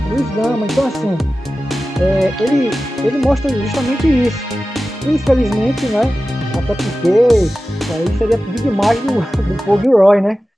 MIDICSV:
0, 0, Header, 1, 4, 480
1, 0, Start_track
1, 0, Tempo, 508475
1, 1134, Time_signature, 4, 2, 24, 8
1, 9307, End_track
2, 0, Start_track
2, 0, Title_t, "String machine"
2, 0, Program_c, 0, 50
2, 0, Note_on_c, 0, 51, 81
2, 0, Note_on_c, 0, 63, 73
2, 0, Note_on_c, 0, 67, 76
2, 0, Note_on_c, 0, 70, 72
2, 0, Note_on_c, 0, 82, 89
2, 1113, Note_off_c, 0, 63, 0
2, 1113, Note_off_c, 0, 67, 0
2, 1113, Note_off_c, 0, 82, 0
2, 1114, Note_off_c, 0, 51, 0
2, 1114, Note_off_c, 0, 70, 0
2, 1134, Note_on_c, 0, 49, 78
2, 1134, Note_on_c, 0, 61, 74
2, 1134, Note_on_c, 0, 65, 73
2, 1135, Note_on_c, 0, 68, 71
2, 1135, Note_on_c, 0, 80, 89
2, 3034, Note_off_c, 0, 65, 0
2, 3035, Note_off_c, 0, 49, 0
2, 3035, Note_off_c, 0, 61, 0
2, 3035, Note_off_c, 0, 80, 0
2, 3050, Note_on_c, 0, 75, 90
2, 3051, Note_on_c, 0, 70, 74
2, 3051, Note_on_c, 0, 72, 71
2, 3052, Note_on_c, 0, 56, 84
2, 4698, Note_off_c, 0, 68, 0
2, 4715, Note_off_c, 0, 70, 0
2, 4716, Note_off_c, 0, 56, 0
2, 4716, Note_off_c, 0, 72, 0
2, 4735, Note_on_c, 0, 48, 82
2, 4735, Note_on_c, 0, 60, 75
2, 4735, Note_on_c, 0, 67, 75
2, 4736, Note_on_c, 0, 79, 91
2, 6854, Note_off_c, 0, 75, 0
2, 6873, Note_off_c, 0, 48, 0
2, 6873, Note_off_c, 0, 60, 0
2, 6873, Note_off_c, 0, 67, 0
2, 6873, Note_off_c, 0, 79, 0
2, 6894, Note_on_c, 0, 63, 74
2, 6895, Note_on_c, 0, 60, 78
2, 6895, Note_on_c, 0, 68, 89
2, 8795, Note_off_c, 0, 60, 0
2, 8816, Note_on_c, 0, 61, 75
2, 8817, Note_on_c, 0, 49, 80
2, 8818, Note_on_c, 0, 65, 74
2, 9307, Note_off_c, 0, 49, 0
2, 9307, Note_off_c, 0, 61, 0
2, 9307, Note_off_c, 0, 63, 0
2, 9307, Note_off_c, 0, 65, 0
2, 9307, Note_off_c, 0, 68, 0
2, 9307, End_track
3, 0, Start_track
3, 0, Title_t, "FM bass"
3, 0, Program_c, 1, 39
3, 53, Note_on_c, 1, 39, 97
3, 161, Note_off_c, 1, 39, 0
3, 174, Note_on_c, 1, 39, 99
3, 282, Note_off_c, 1, 39, 0
3, 415, Note_on_c, 1, 51, 99
3, 523, Note_off_c, 1, 51, 0
3, 654, Note_on_c, 1, 39, 103
3, 762, Note_off_c, 1, 39, 0
3, 893, Note_on_c, 1, 51, 105
3, 1002, Note_off_c, 1, 51, 0
3, 1134, Note_on_c, 1, 37, 108
3, 1242, Note_off_c, 1, 37, 0
3, 1373, Note_on_c, 1, 37, 105
3, 1482, Note_off_c, 1, 37, 0
3, 1492, Note_on_c, 1, 37, 103
3, 1601, Note_off_c, 1, 37, 0
3, 1613, Note_on_c, 1, 37, 103
3, 1722, Note_off_c, 1, 37, 0
3, 1853, Note_on_c, 1, 37, 102
3, 1962, Note_off_c, 1, 37, 0
3, 1974, Note_on_c, 1, 37, 106
3, 2082, Note_off_c, 1, 37, 0
3, 2092, Note_on_c, 1, 37, 101
3, 2201, Note_off_c, 1, 37, 0
3, 2331, Note_on_c, 1, 49, 102
3, 2441, Note_off_c, 1, 49, 0
3, 2572, Note_on_c, 1, 37, 94
3, 2681, Note_off_c, 1, 37, 0
3, 2813, Note_on_c, 1, 49, 102
3, 2922, Note_off_c, 1, 49, 0
3, 3052, Note_on_c, 1, 32, 112
3, 3161, Note_off_c, 1, 32, 0
3, 3293, Note_on_c, 1, 32, 100
3, 3402, Note_off_c, 1, 32, 0
3, 3413, Note_on_c, 1, 32, 103
3, 3522, Note_off_c, 1, 32, 0
3, 3532, Note_on_c, 1, 32, 100
3, 3641, Note_off_c, 1, 32, 0
3, 3772, Note_on_c, 1, 32, 99
3, 3881, Note_off_c, 1, 32, 0
3, 3893, Note_on_c, 1, 32, 95
3, 4002, Note_off_c, 1, 32, 0
3, 4015, Note_on_c, 1, 32, 105
3, 4123, Note_off_c, 1, 32, 0
3, 4255, Note_on_c, 1, 44, 100
3, 4363, Note_off_c, 1, 44, 0
3, 4494, Note_on_c, 1, 32, 98
3, 4602, Note_off_c, 1, 32, 0
3, 4734, Note_on_c, 1, 36, 102
3, 5059, Note_off_c, 1, 36, 0
3, 5215, Note_on_c, 1, 36, 101
3, 5323, Note_off_c, 1, 36, 0
3, 5334, Note_on_c, 1, 36, 95
3, 5442, Note_off_c, 1, 36, 0
3, 5455, Note_on_c, 1, 36, 95
3, 5563, Note_off_c, 1, 36, 0
3, 5693, Note_on_c, 1, 36, 108
3, 5802, Note_off_c, 1, 36, 0
3, 5815, Note_on_c, 1, 36, 98
3, 5923, Note_off_c, 1, 36, 0
3, 5935, Note_on_c, 1, 36, 102
3, 6043, Note_off_c, 1, 36, 0
3, 6176, Note_on_c, 1, 48, 99
3, 6283, Note_off_c, 1, 48, 0
3, 6413, Note_on_c, 1, 36, 108
3, 6522, Note_off_c, 1, 36, 0
3, 6653, Note_on_c, 1, 48, 106
3, 6762, Note_off_c, 1, 48, 0
3, 6894, Note_on_c, 1, 32, 106
3, 7002, Note_off_c, 1, 32, 0
3, 7013, Note_on_c, 1, 32, 95
3, 7121, Note_off_c, 1, 32, 0
3, 7253, Note_on_c, 1, 32, 96
3, 7362, Note_off_c, 1, 32, 0
3, 7373, Note_on_c, 1, 32, 111
3, 7481, Note_off_c, 1, 32, 0
3, 7613, Note_on_c, 1, 44, 102
3, 7722, Note_off_c, 1, 44, 0
3, 7853, Note_on_c, 1, 32, 106
3, 7962, Note_off_c, 1, 32, 0
3, 8094, Note_on_c, 1, 32, 104
3, 8202, Note_off_c, 1, 32, 0
3, 8333, Note_on_c, 1, 32, 98
3, 8442, Note_off_c, 1, 32, 0
3, 8573, Note_on_c, 1, 44, 101
3, 8681, Note_off_c, 1, 44, 0
3, 8814, Note_on_c, 1, 37, 108
3, 8922, Note_off_c, 1, 37, 0
3, 8933, Note_on_c, 1, 37, 101
3, 9042, Note_off_c, 1, 37, 0
3, 9173, Note_on_c, 1, 37, 98
3, 9281, Note_off_c, 1, 37, 0
3, 9307, End_track
4, 0, Start_track
4, 0, Title_t, "Drums"
4, 172, Note_on_c, 9, 42, 62
4, 266, Note_off_c, 9, 42, 0
4, 414, Note_on_c, 9, 42, 87
4, 508, Note_off_c, 9, 42, 0
4, 653, Note_on_c, 9, 38, 108
4, 655, Note_on_c, 9, 42, 71
4, 747, Note_off_c, 9, 38, 0
4, 750, Note_off_c, 9, 42, 0
4, 896, Note_on_c, 9, 42, 72
4, 991, Note_off_c, 9, 42, 0
4, 1132, Note_on_c, 9, 42, 69
4, 1134, Note_on_c, 9, 36, 116
4, 1227, Note_off_c, 9, 42, 0
4, 1228, Note_off_c, 9, 36, 0
4, 1373, Note_on_c, 9, 42, 83
4, 1467, Note_off_c, 9, 42, 0
4, 1612, Note_on_c, 9, 38, 117
4, 1612, Note_on_c, 9, 42, 76
4, 1706, Note_off_c, 9, 42, 0
4, 1707, Note_off_c, 9, 38, 0
4, 1851, Note_on_c, 9, 42, 58
4, 1853, Note_on_c, 9, 36, 86
4, 1946, Note_off_c, 9, 42, 0
4, 1947, Note_off_c, 9, 36, 0
4, 2090, Note_on_c, 9, 42, 66
4, 2185, Note_off_c, 9, 42, 0
4, 2333, Note_on_c, 9, 42, 86
4, 2427, Note_off_c, 9, 42, 0
4, 2570, Note_on_c, 9, 38, 108
4, 2572, Note_on_c, 9, 42, 68
4, 2664, Note_off_c, 9, 38, 0
4, 2667, Note_off_c, 9, 42, 0
4, 2813, Note_on_c, 9, 42, 73
4, 2908, Note_off_c, 9, 42, 0
4, 3050, Note_on_c, 9, 42, 70
4, 3052, Note_on_c, 9, 36, 115
4, 3145, Note_off_c, 9, 42, 0
4, 3147, Note_off_c, 9, 36, 0
4, 3293, Note_on_c, 9, 42, 83
4, 3387, Note_off_c, 9, 42, 0
4, 3532, Note_on_c, 9, 42, 79
4, 3533, Note_on_c, 9, 38, 117
4, 3626, Note_off_c, 9, 42, 0
4, 3627, Note_off_c, 9, 38, 0
4, 3772, Note_on_c, 9, 42, 59
4, 3773, Note_on_c, 9, 36, 90
4, 3867, Note_off_c, 9, 36, 0
4, 3867, Note_off_c, 9, 42, 0
4, 4010, Note_on_c, 9, 42, 63
4, 4105, Note_off_c, 9, 42, 0
4, 4254, Note_on_c, 9, 42, 86
4, 4348, Note_off_c, 9, 42, 0
4, 4491, Note_on_c, 9, 38, 108
4, 4494, Note_on_c, 9, 42, 71
4, 4586, Note_off_c, 9, 38, 0
4, 4588, Note_off_c, 9, 42, 0
4, 4735, Note_on_c, 9, 42, 72
4, 4829, Note_off_c, 9, 42, 0
4, 4971, Note_on_c, 9, 42, 73
4, 4973, Note_on_c, 9, 36, 118
4, 5065, Note_off_c, 9, 42, 0
4, 5068, Note_off_c, 9, 36, 0
4, 5213, Note_on_c, 9, 42, 83
4, 5213, Note_on_c, 9, 56, 67
4, 5307, Note_off_c, 9, 42, 0
4, 5307, Note_off_c, 9, 56, 0
4, 5452, Note_on_c, 9, 42, 78
4, 5453, Note_on_c, 9, 38, 123
4, 5546, Note_off_c, 9, 42, 0
4, 5547, Note_off_c, 9, 38, 0
4, 5692, Note_on_c, 9, 42, 60
4, 5693, Note_on_c, 9, 36, 86
4, 5786, Note_off_c, 9, 42, 0
4, 5788, Note_off_c, 9, 36, 0
4, 5932, Note_on_c, 9, 42, 64
4, 6027, Note_off_c, 9, 42, 0
4, 6053, Note_on_c, 9, 47, 87
4, 6147, Note_off_c, 9, 47, 0
4, 6173, Note_on_c, 9, 45, 94
4, 6174, Note_on_c, 9, 42, 89
4, 6176, Note_on_c, 9, 36, 90
4, 6268, Note_off_c, 9, 42, 0
4, 6268, Note_off_c, 9, 45, 0
4, 6270, Note_off_c, 9, 36, 0
4, 6412, Note_on_c, 9, 38, 112
4, 6414, Note_on_c, 9, 42, 73
4, 6506, Note_off_c, 9, 38, 0
4, 6509, Note_off_c, 9, 42, 0
4, 6656, Note_on_c, 9, 42, 76
4, 6751, Note_off_c, 9, 42, 0
4, 6892, Note_on_c, 9, 42, 72
4, 6892, Note_on_c, 9, 49, 103
4, 6894, Note_on_c, 9, 36, 121
4, 6987, Note_off_c, 9, 42, 0
4, 6987, Note_off_c, 9, 49, 0
4, 6988, Note_off_c, 9, 36, 0
4, 7133, Note_on_c, 9, 42, 84
4, 7133, Note_on_c, 9, 56, 66
4, 7227, Note_off_c, 9, 42, 0
4, 7227, Note_off_c, 9, 56, 0
4, 7372, Note_on_c, 9, 42, 81
4, 7373, Note_on_c, 9, 38, 120
4, 7466, Note_off_c, 9, 42, 0
4, 7467, Note_off_c, 9, 38, 0
4, 7613, Note_on_c, 9, 36, 90
4, 7613, Note_on_c, 9, 42, 62
4, 7708, Note_off_c, 9, 36, 0
4, 7708, Note_off_c, 9, 42, 0
4, 7853, Note_on_c, 9, 42, 66
4, 7947, Note_off_c, 9, 42, 0
4, 8094, Note_on_c, 9, 42, 88
4, 8189, Note_off_c, 9, 42, 0
4, 8332, Note_on_c, 9, 38, 105
4, 8334, Note_on_c, 9, 42, 73
4, 8426, Note_off_c, 9, 38, 0
4, 8428, Note_off_c, 9, 42, 0
4, 8575, Note_on_c, 9, 56, 73
4, 8577, Note_on_c, 9, 42, 76
4, 8669, Note_off_c, 9, 56, 0
4, 8671, Note_off_c, 9, 42, 0
4, 8813, Note_on_c, 9, 42, 71
4, 8814, Note_on_c, 9, 36, 119
4, 8908, Note_off_c, 9, 36, 0
4, 8908, Note_off_c, 9, 42, 0
4, 9054, Note_on_c, 9, 42, 84
4, 9054, Note_on_c, 9, 56, 65
4, 9148, Note_off_c, 9, 42, 0
4, 9149, Note_off_c, 9, 56, 0
4, 9307, End_track
0, 0, End_of_file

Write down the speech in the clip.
Luiz Gama. Então, assim, é, ele, ele mostra justamente isso. Infelizmente, né? Até porque pô, aí seria pedir demais do, do Gilroy, né?